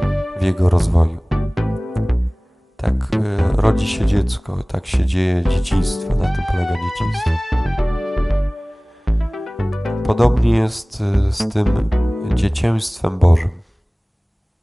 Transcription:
Already playing: analog synth lead D5
0.02 analog synth bass G1
0.80 analog synth bass A1
1.31 analog synth bass G1, analog polysynth A3 F#4 G4 D5
1.57 analog synth bass A1, analog polysynth A3 C4 G4 B4
1.96 analog synth bass A1
2.09 analog synth bass B1
2.87 analog synth bass C2
3.12 analog synth bass A2
3.38 analog synth bass E2, analog polysynth A3 C4 G4 B4
3.51 analog synth bass G1
3.64 analog synth bass A1, analog polysynth A3 C4 G4 B4
4.03 analog synth bass A1
4.16 analog synth bass B1
4.94 analog synth bass C2
5.45 analog synth bass F#1, analog polysynth A3 C4 G4 B4
5.71 analog synth bass E1, analog polysynth G3 D4 F#4 A4
6.10 analog synth bass E1
6.23 analog synth bass G1, analog synth lead G5
6.58 analog synth lead F#5
6.75 analog synth lead B5
7.00 analog synth bass A1
7.14 analog synth lead A5
7.26 analog synth bass E2
7.52 analog synth bass B1, analog polysynth G3 D4 F#4 A4
7.65 analog synth bass F#1, analog synth lead G5
7.78 analog synth bass E1, analog polysynth G3 D4 F#4 A4, analog synth lead D5
8.17 analog synth bass E1
8.30 analog synth bass G1
9.07 analog synth bass A1
9.20 analog polysynth E4
9.33 analog polysynth E4 G4
9.46 analog polysynth G4 B4
9.59 analog synth bass G1, analog polysynth F#4 A4
9.72 analog polysynth B4 D5
9.85 analog synth bass A1, analog polysynth A3 C4 G4 B4
10.24 analog synth bass A1
10.37 analog synth bass B1
11.14 analog synth bass C2
11.40 analog synth bass A2
11.66 analog synth bass A1, analog polysynth A3 C4 G4 B4
11.79 analog synth bass A1
11.92 analog synth bass B1, analog polysynth A3 D#4 F#4 B4
12.31 analog synth bass B1
12.44 analog synth bass D2

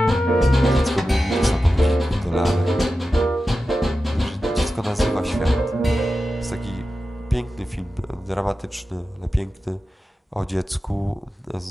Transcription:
Already playing: trumpet A4
0.07 upright bass F2, trumpet A#4, brush sweep, kick, snare
0.27 grand piano A#3 C4 D4 F4 A4
0.41 upright bass C2, hi-hat pedal
0.52 snare
0.62 grand piano A#3 C4 D4 F4 G4, snare
0.74 upright bass D2, snare
0.86 snare
0.96 muted upright bass stroke, floor tom
1.09 upright bass D#2, brush sweep, kick, snare, crash
1.30 grand piano A#3 D4 F4 G4, snare
1.43 upright bass A#1, kick, snare, hi-hat pedal
1.64 snare
1.77 upright bass D2, grand piano C4 D4 F4 A4, kick, snare
1.88 snare
1.99 snare
2.10 upright bass G2, brush sweep, kick, snare
2.31 grand piano B3 D4 F4 A4, muted upright bass stroke
2.45 upright bass F#2, kick, snare, hi-hat pedal
2.65 grand piano C4 D#4 G4 A4, snare
2.79 upright bass F2, kick, snare, hi-hat pedal
2.99 snare
3.12 upright bass D#2, grand piano D4 F4 G4 A#4, brush sweep, kick, snare
3.47 upright bass A#1, kick, snare, hi-hat pedal
3.68 grand piano D4 F4 A4 C5, muted upright bass stroke, snare
3.82 upright bass D2, kick, snare
4.04 snare
4.18 upright bass G2, brush sweep, kick, snare
4.42 grand piano D4 F4 A4 B4, muted upright bass stroke, snare
4.57 upright bass D#2, kick, snare, hi-hat pedal
4.83 snare
4.98 upright bass F2, grand piano D#4 G4 A4 C5, kick, snare, hi-hat pedal
5.26 snare
5.33 grand piano A#2
5.39 grand piano A#3
5.44 upright bass A#1, grand piano D4, kick, snare
5.52 grand piano A4
5.58 grand piano C5
5.72 grand piano A#2
5.79 grand piano A#3
5.84 upright bass A#1, grand piano D4, kick, crash
5.91 grand piano A4
5.98 grand piano C5

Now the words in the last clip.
dziecko mówi do samochodzików, do lalek, że dziecko nazywa świat. Jest taki piękny film, dramatyczny, ale piękny, o dziecku